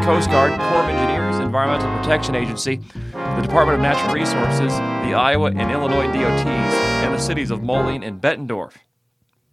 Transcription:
Already playing: G2 A#2 E3 E4 G#4 A#4 C5 G#5
0.13 E3 A#3 C4 G4
0.25 F#2 A#3 C4 E4 G4 A#4 E5
0.55 F2 C3 D#3 G#3 F4 C5 D#5 G#5
0.73 D#3 G#3 C4 F4, muted upright bass stroke
0.85 D#2 C4 D#4 F4 G4 C5 D#5 G5
1.15 G2 C4 D#4 F4 G#4 C5 F5
1.45 G#2
1.64 D#3 F#3 A3 C4 D#4 F#4 C5
1.75 G#1 F#3 A3 C4 G#4
2.04 A1
2.35 F#1
2.54 muted upright bass stroke
2.65 G#1
2.85 muted upright bass stroke
2.95 A#1
3.13 A#2 C#3 F3 G3 A#3 C#4 F4, muted upright bass stroke
3.25 C2
3.43 A#2 C#3 G3 A#3 C#4 G4
3.55 C#2
3.73 G#3 A#3 C#4 G#4
3.84 F2 G#3 C4 C#4 F4
3.88 C5
4.03 G#3 A#3 C#4 E4 G4 C5
4.07 G#4
4.14 C3 E3 G3 A#3 C#4 E4 A#4
4.44 C#3
4.62 E3 G3 A#3 C4 C#4 E4 G4 C5
4.73 A#2
5.03 G#2
5.22 muted upright bass stroke
5.34 G2
5.54 A#2 C#3 F3 G3 A#3 C#4 F4
5.63 F2
5.83 A#2 C#3 G3 A#3 C#4 G4
5.94 D#2
6.13 C#3 F3 G#3 A#3 C#4 G#4
6.24 C#2
6.42 E3 G3 A#3 C#4 E4 A#4
6.53 C2
6.71 A#3 C#4 E4 G4 C5, muted upright bass stroke
6.82 A#1
7.01 A#3 C#4 E4 G4 C#5
7.12 C#2
7.42 C2
7.52 A#1
7.62 G1
7.72 F1 F2 C3 D#3 G#3 D#4 F4 G4 G#4 C5 F5

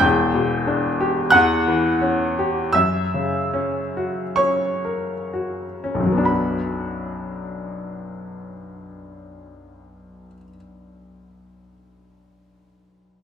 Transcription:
0.00 E1 E2 G5 G6
0.34 B2
0.67 D4
1.01 G4
1.31 E2 F#5 F#6
1.68 E3
2.02 C#4
2.39 G4
2.73 F#2 E5 E6
3.14 C#3
3.54 C#4
3.97 F#4
4.36 C#4 C#5 C#6
4.85 A#4
5.33 F#4
5.84 C#4
5.95 B1
6.00 F#2
6.06 F#3
6.12 B3
6.18 D4
6.23 F#4 B5

